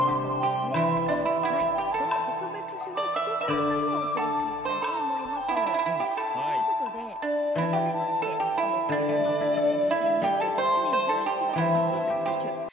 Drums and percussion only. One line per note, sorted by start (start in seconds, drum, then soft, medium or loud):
0.07 low woodblock soft
0.74 high woodblock medium
1.43 high woodblock soft
1.43 low woodblock soft
2.11 high woodblock medium
2.81 low woodblock soft
3.50 high woodblock soft
4.18 low woodblock soft
4.84 high woodblock medium
5.51 low woodblock soft
6.18 high woodblock medium
6.86 high woodblock soft